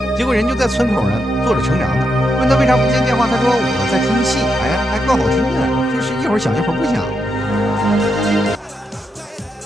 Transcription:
0.00 5.80 C2 medium
0.00 5.84 C3 medium
0.00 8.55 C4 medium
0.00 8.55 A#4 medium
0.00 8.44 D#5 medium
0.00 8.55 G5 medium
5.85 8.55 G#1 medium
5.85 8.55 G#3 medium
5.91 8.55 D#4 medium
6.09 8.55 C5 medium
6.14 8.55 F5 medium

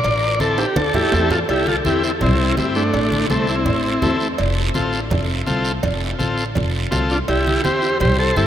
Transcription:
0.00 0.39 D5 loud
0.00 long guiro medium
0.04 0.62 A1 loud
0.04 cowbell loud
0.39 0.65 C4 medium
0.39 0.66 E4 medium
0.39 0.66 A4 medium
0.39 0.58 A4 loud
0.39 high conga medium
0.39 short guiro medium
0.58 0.76 G4 medium
0.58 high timbale medium
0.58 short guiro medium
0.76 0.91 E2 medium
0.76 0.94 A4 medium
0.76 cowbell medium
0.76 high conga loud
0.76 high timbale medium
0.76 long guiro medium
0.94 1.29 E4 medium
0.94 1.33 G4 loud
0.94 1.30 A4 loud
0.94 low conga medium
0.94 low timbale medium
1.12 1.42 E2 loud
1.12 1.38 C4 medium
1.12 1.38 E4 medium
1.12 1.39 A4 medium
1.12 low timbale medium
1.12 short guiro medium
1.30 1.39 F4 medium
1.30 1.40 A4 loud
1.30 low conga medium
1.30 low timbale medium
1.30 short guiro medium
1.49 1.78 C2 medium
1.49 1.67 E4 medium
1.49 1.69 G4 loud
1.49 cowbell loud
1.49 long guiro medium
1.67 1.76 F4 medium
1.67 1.77 A4 loud
1.67 high conga medium
1.85 2.24 E2 medium
1.85 2.11 C4 medium
1.85 2.11 E4 medium
1.85 2.03 E4 medium
1.85 2.11 G4 medium
1.85 2.03 G4 medium
1.85 high conga medium
1.85 short guiro medium
2.03 2.12 C4 medium
2.03 2.12 E4 medium
2.03 short guiro medium
2.21 2.51 C2 loud
2.21 2.55 C4 medium
2.21 2.56 E4 loud
2.21 cowbell medium
2.21 low conga medium
2.21 long guiro medium
2.57 2.87 G2 medium
2.57 2.83 C4 medium
2.57 2.83 E4 medium
2.57 2.84 G4 medium
2.57 high conga medium
2.57 low timbale medium
2.57 short guiro medium
2.75 3.26 A3 medium
2.75 3.26 D4 medium
2.75 short guiro medium
2.94 3.23 A1 loud
2.94 cowbell loud
2.94 long guiro medium
3.12 high conga medium
3.30 3.67 C2 medium
3.30 3.47 A3 medium
3.30 3.55 C4 medium
3.30 3.48 C4 medium
3.30 3.55 E4 medium
3.30 3.56 A4 medium
3.30 high conga medium
3.30 short guiro medium
3.47 4.17 C4 medium
3.47 4.17 E4 medium
3.47 short guiro medium
3.66 3.95 A1 loud
3.66 cowbell medium
3.66 low conga medium
3.66 long guiro medium
4.02 4.32 E2 medium
4.02 4.28 C4 loud
4.02 4.28 E4 medium
4.02 4.28 A4 loud
4.02 high conga medium
4.02 low conga medium
4.02 low timbale medium
4.02 short guiro medium
4.20 short guiro medium
4.38 4.68 F1 loud
4.38 cowbell loud
4.38 long guiro medium
4.74 5.13 A1 medium
4.74 5.00 C4 medium
4.74 5.00 F4 medium
4.74 5.00 A4 medium
4.74 high conga medium
4.74 short guiro medium
4.93 short guiro medium
5.10 5.40 F1 loud
5.10 cowbell medium
5.10 low conga medium
5.10 long guiro medium
5.46 5.76 C2 medium
5.46 5.72 C4 medium
5.46 5.72 F4 medium
5.46 5.73 A4 loud
5.46 high conga medium
5.46 short guiro medium
5.65 short guiro medium
5.83 6.12 F1 loud
5.83 cowbell loud
5.83 low conga medium
5.83 long guiro medium
6.18 6.57 A1 medium
6.18 6.44 C4 medium
6.18 6.44 F4 medium
6.18 6.45 A4 medium
6.18 high conga medium
6.18 short guiro medium
6.38 short guiro medium
6.55 6.85 F1 loud
6.55 cowbell medium
6.55 low conga medium
6.55 long guiro medium
6.91 7.21 C2 medium
6.91 7.17 C4 medium
6.91 7.17 F4 medium
6.91 7.17 A4 loud
6.91 high conga medium
6.91 low timbale medium
6.91 short guiro medium
7.10 7.19 D4 medium
7.10 7.19 F4 medium
7.10 short guiro medium
7.28 7.57 C2 medium
7.28 7.62 E4 medium
7.28 7.62 G4 loud
7.28 cowbell loud
7.28 long guiro medium
7.47 high conga medium
7.64 8.02 E2 medium
7.64 7.89 C4 medium
7.64 7.90 E4 medium
7.64 7.98 G4 medium
7.64 7.90 G4 medium
7.64 7.98 C5 loud
7.64 high conga medium
7.64 short guiro medium
7.82 short guiro medium
8.00 8.29 C2 loud
8.00 8.18 G4 medium
8.00 8.17 C5 loud
8.00 cowbell medium
8.00 low conga medium
8.00 long guiro medium
8.19 8.36 A4 medium
8.19 8.37 C5 loud
8.36 8.46 G2 medium
8.36 8.46 C4 medium
8.36 8.46 E4 medium
8.36 8.46 G4 medium
8.36 8.46 A4 loud
8.36 high conga medium
8.36 short guiro medium

